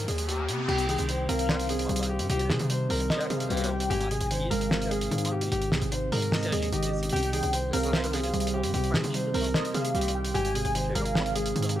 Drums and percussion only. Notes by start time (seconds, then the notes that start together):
0.08 closed hi-hat
0.18 closed hi-hat
0.29 closed hi-hat
0.49 closed hi-hat
0.68 crash
0.78 closed hi-hat
0.89 closed hi-hat
0.98 closed hi-hat
1.09 closed hi-hat
1.29 closed hi-hat
1.39 closed hi-hat
1.49 snare
1.59 closed hi-hat
1.69 closed hi-hat
1.79 closed hi-hat
1.89 closed hi-hat
1.96 closed hi-hat
2.03 closed hi-hat
2.19 closed hi-hat
2.30 closed hi-hat
2.39 closed hi-hat
2.50 snare
2.59 closed hi-hat
2.70 closed hi-hat
2.90 open hi-hat
3.00 closed hi-hat
3.10 snare
3.21 closed hi-hat
3.30 closed hi-hat
3.40 closed hi-hat
3.50 closed hi-hat
3.57 closed hi-hat
3.64 closed hi-hat
3.80 closed hi-hat
3.91 closed hi-hat
4.00 closed hi-hat
4.11 closed hi-hat
4.21 closed hi-hat
4.31 closed hi-hat
4.51 closed hi-hat
4.61 closed hi-hat
4.71 snare
4.82 closed hi-hat
4.91 closed hi-hat
5.01 closed hi-hat
5.11 closed hi-hat
5.18 closed hi-hat
5.25 closed hi-hat
5.41 closed hi-hat
5.52 closed hi-hat
5.62 closed hi-hat
5.72 snare
5.82 closed hi-hat
5.92 closed hi-hat
6.12 open hi-hat
6.22 closed hi-hat
6.32 snare
6.43 closed hi-hat
6.52 closed hi-hat
6.62 closed hi-hat
6.73 closed hi-hat
6.83 closed hi-hat
7.03 closed hi-hat
7.09 closed hi-hat
7.16 closed hi-hat
7.23 closed hi-hat
7.33 closed hi-hat
7.43 closed hi-hat
7.53 closed hi-hat
7.73 closed hi-hat
7.83 closed hi-hat
7.93 snare
8.04 closed hi-hat
8.13 closed hi-hat
8.23 closed hi-hat
8.34 closed hi-hat
8.40 closed hi-hat
8.47 closed hi-hat
8.63 closed hi-hat
8.74 closed hi-hat
8.84 closed hi-hat
8.94 snare
9.04 closed hi-hat
9.14 closed hi-hat
9.34 open hi-hat
9.44 closed hi-hat
9.54 snare
9.65 closed hi-hat
9.74 closed hi-hat
9.85 closed hi-hat
9.95 closed hi-hat
10.01 closed hi-hat
10.08 closed hi-hat
10.25 closed hi-hat
10.35 closed hi-hat
10.45 closed hi-hat
10.55 closed hi-hat
10.65 closed hi-hat
10.75 closed hi-hat
10.95 closed hi-hat
11.05 closed hi-hat
11.15 snare
11.26 closed hi-hat
11.36 closed hi-hat
11.46 closed hi-hat
11.56 closed hi-hat
11.62 closed hi-hat
11.69 closed hi-hat